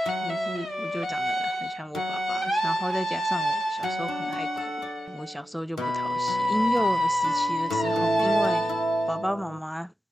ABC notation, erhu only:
X:1
M:2/4
L:1/16
Q:1/4=63
K:none
V:1 name="Erhu"
^f e d2 f3 z | ^f2 a2 a4 | ^f6 z2 | b8 |
a6 z2 |]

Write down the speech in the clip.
可是我就长得很像我爸爸。然后再加上我小时候很爱哭，我小时候就不讨喜。婴幼儿时期的时候，因为爸爸妈妈